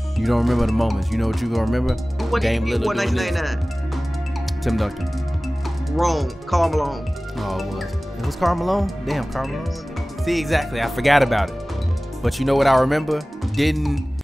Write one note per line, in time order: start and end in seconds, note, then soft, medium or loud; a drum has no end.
0.00 1.28 C#2 loud
0.00 6.69 C#3 medium
0.00 6.69 D#3 medium
0.00 6.69 C#4 medium
0.00 6.69 F4 medium
0.00 13.65 F4 medium
0.00 0.26 D#5 loud
0.00 13.65 F5 medium
0.04 0.13 D#4 medium
0.16 0.20 C4 loud
0.16 kick loud
0.16 closed hi-hat soft
0.16 claves medium
0.24 0.65 F5 loud
0.24 closed hi-hat medium
0.38 0.45 D#4 medium
0.38 closed hi-hat soft
0.40 closed hi-hat soft
0.42 closed hi-hat soft
0.45 0.56 C4 medium
0.45 snare loud
0.45 closed hi-hat soft
0.47 closed hi-hat soft
0.50 snare medium
0.50 closed hi-hat soft
0.53 snare medium
0.53 closed hi-hat soft
0.56 snare medium
0.56 closed hi-hat soft
0.59 0.66 C4 medium
0.59 snare medium
0.59 closed hi-hat medium
0.66 1.57 C#5 loud
0.66 snare soft
0.66 closed hi-hat medium
0.66 claves medium
0.81 0.88 D#4 medium
0.81 closed hi-hat soft
0.90 0.96 C4 loud
0.90 percussion blips medium
1.02 kick loud
1.02 closed hi-hat medium
1.12 1.21 D#4 medium
1.12 closed hi-hat medium
1.24 1.31 C4 medium
1.24 closed hi-hat soft
1.34 1.42 C4 medium
1.34 kick loud
1.34 snare loud
1.34 claves medium
1.46 closed hi-hat soft
1.54 2.68 C#2 loud
1.54 1.64 D#4 medium
1.54 2.15 D#5 medium
1.54 kick loud
1.54 closed hi-hat medium
1.67 1.71 C4 loud
1.67 closed hi-hat soft
1.89 1.96 D#4 medium
1.89 kick loud
1.89 closed hi-hat soft
1.89 claves medium
1.98 2.07 C4 medium
1.98 closed hi-hat medium
2.10 2.17 C4 medium
2.10 closed hi-hat soft
2.20 snare loud
2.20 percussion blips medium
2.23 snare loud
2.26 snare medium
2.29 2.39 D#4 medium
2.29 snare medium
2.29 closed hi-hat medium
2.41 2.47 C4 loud
2.41 closed hi-hat medium
2.54 closed hi-hat soft
2.54 claves medium
2.62 2.72 D#4 medium
2.62 3.29 C#5 loud
2.75 2.88 G#1 loud
2.75 2.82 C4 medium
2.75 kick loud
2.75 closed hi-hat medium
2.85 2.93 C4 medium
2.85 closed hi-hat medium
2.97 closed hi-hat soft
3.06 3.15 D#4 medium
3.06 kick loud
3.06 snare loud
3.10 kick loud
3.13 kick medium
3.18 3.23 C4 loud
3.18 open hi-hat medium
3.26 4.73 C#2 loud
3.26 3.72 D#5 loud
3.26 closed hi-hat medium
3.34 kick loud
3.40 3.47 D#4 medium
3.40 closed hi-hat soft
3.50 3.58 C4 medium
3.62 3.68 C4 medium
3.62 kick loud
3.62 closed hi-hat soft
3.64 closed hi-hat soft
3.68 4.10 F5 loud
3.68 closed hi-hat soft
3.71 closed hi-hat medium
3.71 claves medium
3.75 closed hi-hat soft
3.78 closed hi-hat soft
3.83 3.90 D#4 medium
3.93 3.98 C4 loud
3.93 snare loud
4.05 closed hi-hat medium
4.13 4.23 D#4 medium
4.13 5.02 F5 loud
4.13 closed hi-hat medium
4.26 4.33 C4 medium
4.26 closed hi-hat soft
4.26 claves medium
4.36 4.45 C4 medium
4.36 percussion blips medium
4.48 kick loud
4.48 closed hi-hat medium
4.58 4.66 D#4 medium
4.69 4.74 C4 loud
4.69 closed hi-hat medium
4.79 kick loud
4.79 snare loud
4.91 4.98 D#4 medium
4.91 closed hi-hat soft
4.99 6.13 C#2 loud
4.99 5.09 C4 medium
4.99 5.61 D#5 medium
4.99 kick loud
4.99 closed hi-hat soft
4.99 claves medium
5.07 closed hi-hat soft
5.13 5.20 C4 medium
5.13 closed hi-hat medium
5.15 closed hi-hat soft
5.18 closed hi-hat medium
5.20 closed hi-hat soft
5.28 closed hi-hat soft
5.34 5.41 D#4 medium
5.34 kick loud
5.44 5.49 C4 loud
5.44 closed hi-hat medium
5.44 claves medium
5.56 closed hi-hat soft
5.58 closed hi-hat soft
5.61 closed hi-hat soft
5.63 snare loud
5.63 closed hi-hat soft
5.65 5.74 D#4 medium
5.65 closed hi-hat soft
5.65 percussion blips medium
5.68 closed hi-hat soft
5.71 closed hi-hat soft
5.74 5.84 C4 medium
5.74 closed hi-hat soft
5.77 closed hi-hat medium
5.87 5.96 C4 medium
5.87 closed hi-hat medium
5.99 closed hi-hat soft
6.07 6.20 C4 medium
6.07 6.74 C#5 loud
6.07 claves medium
6.21 6.33 G#1 loud
6.21 6.30 F4 medium
6.21 kick loud
6.21 closed hi-hat medium
6.30 closed hi-hat medium
6.42 6.49 G#4 medium
6.42 closed hi-hat soft
6.52 6.66 F2 medium
6.52 6.63 D#4 medium
6.52 kick loud
6.64 6.71 F4 loud
6.64 open hi-hat medium
6.64 claves medium
6.71 8.19 G#1 loud
6.71 13.60 C3 medium
6.71 13.60 G#3 medium
6.71 13.60 A#3 medium
6.71 10.15 G4 medium
6.71 7.17 D#5 loud
6.71 kick loud
6.71 closed hi-hat medium
6.85 6.92 D#4 medium
6.85 closed hi-hat soft
6.95 7.00 A#3 loud
7.07 kick loud
7.07 closed hi-hat soft
7.07 claves medium
7.09 closed hi-hat soft
7.13 7.28 G4 medium
7.13 7.60 F5 loud
7.13 closed hi-hat soft
7.16 closed hi-hat medium
7.20 closed hi-hat soft
7.24 closed hi-hat soft
7.28 7.35 A#3 medium
7.28 closed hi-hat soft
7.38 7.47 A#3 medium
7.38 snare loud
7.50 closed hi-hat soft
7.58 7.68 D#4 medium
7.58 8.48 D5 loud
7.58 closed hi-hat medium
7.58 claves medium
7.71 7.76 A#3 loud
7.71 closed hi-hat soft
7.81 percussion blips medium
7.93 8.02 G4 medium
7.93 kick loud
7.93 closed hi-hat medium
8.03 8.11 A#3 medium
8.03 closed hi-hat medium
8.15 8.22 A#3 medium
8.20 closed hi-hat soft
8.24 kick loud
8.24 snare loud
8.24 claves soft
8.36 8.43 D#4 medium
8.36 closed hi-hat soft
8.44 9.59 G#1 loud
8.44 8.51 A#3 loud
8.44 9.06 D#5 medium
8.44 kick loud
8.44 closed hi-hat medium
8.58 closed hi-hat soft
8.67 8.79 G4 medium
8.79 8.86 A#3 medium
8.79 kick loud
8.89 8.98 A#3 medium
8.89 closed hi-hat medium
9.11 9.19 D#4 medium
9.11 snare loud
9.11 percussion blips loud
9.23 9.27 A#3 loud
9.23 closed hi-hat medium
9.32 closed hi-hat medium
9.44 9.53 G4 medium
9.44 closed hi-hat soft
9.44 claves medium
9.47 claves soft
9.49 claves soft
9.52 9.62 A#3 medium
9.52 10.14 D5 loud
9.52 claves soft
9.66 9.78 D#1 loud
9.66 9.73 A#3 medium
9.66 kick loud
9.66 closed hi-hat medium
9.75 closed hi-hat medium
9.87 9.94 D#4 medium
9.87 closed hi-hat soft
9.97 10.02 A#3 loud
9.97 kick loud
9.97 snare loud
9.97 claves medium
10.09 open hi-hat medium
10.17 11.64 G#1 loud
10.17 13.60 F4 medium
10.17 10.30 G4 medium
10.17 10.58 D#5 loud
10.17 kick loud
10.17 closed hi-hat medium
10.30 10.37 A#3 medium
10.30 closed hi-hat soft
10.40 10.49 A#3 medium
10.52 kick loud
10.52 closed hi-hat soft
10.60 10.70 D#4 medium
10.60 11.06 F5 loud
10.60 closed hi-hat medium
10.60 claves medium
10.74 10.78 A#3 loud
10.83 snare loud
10.87 snare medium
10.91 snare medium
10.95 11.04 G4 medium
11.04 11.14 A#3 medium
11.04 11.24 D#5 loud
11.04 closed hi-hat medium
11.17 11.24 A#3 medium
11.17 claves medium
11.22 11.87 D5 loud
11.22 percussion blips loud
11.26 closed hi-hat soft
11.38 11.45 D#4 medium
11.38 kick loud
11.38 closed hi-hat medium
11.48 11.53 A#3 loud
11.48 closed hi-hat medium
11.60 closed hi-hat soft
11.70 11.81 G4 medium
11.70 kick medium
11.70 snare loud
11.73 kick medium
11.76 kick medium
11.79 11.89 A#3 medium
11.79 kick medium
11.82 kick medium
11.82 closed hi-hat soft
11.82 claves medium
11.84 kick medium
11.86 kick loud
11.89 13.16 C5 medium
11.89 kick loud
11.91 12.77 G#1 loud
11.91 12.00 A#3 medium
11.91 kick loud
11.97 closed hi-hat medium
12.03 closed hi-hat soft
12.13 12.22 D#4 medium
12.13 open hi-hat medium
12.25 12.29 A#3 loud
12.25 kick loud
12.25 closed hi-hat soft
12.34 closed hi-hat medium
12.34 claves medium
12.46 12.55 G4 medium
12.46 closed hi-hat soft
12.56 12.65 A#3 medium
12.56 percussion blips soft
12.60 snare loud
12.60 percussion blips medium
12.63 percussion blips medium
12.68 12.75 A#3 medium
12.68 closed hi-hat medium
12.68 percussion blips medium
12.70 percussion blips medium
12.74 12.92 A#1 medium
12.74 closed hi-hat medium
12.74 percussion blips medium
12.89 12.96 D#4 medium
12.99 13.08 A#3 medium
12.99 claves medium
13.11 13.15 G4 medium
13.11 closed hi-hat medium
13.21 13.32 A#3 medium
13.21 closed hi-hat medium
13.33 13.40 D#4 medium
13.33 closed hi-hat soft
13.42 13.57 G#2 medium
13.42 13.54 C4 medium
13.42 kick loud
13.42 snare loud
13.42 closed hi-hat medium
13.48 closed hi-hat medium
13.54 closed hi-hat medium
13.54 claves medium
13.59 closed hi-hat medium
13.64 14.21 C#2 loud
13.64 14.21 C#3 medium
13.64 14.21 F3 medium
13.64 13.73 C4 medium
13.64 14.21 C4 medium
13.64 14.21 D#4 medium
13.64 kick loud
13.76 closed hi-hat medium
13.85 13.94 D#4 medium
13.85 kick medium
13.85 percussion blips medium
13.97 14.02 C4 loud
13.97 kick loud
13.97 closed hi-hat medium
13.97 claves medium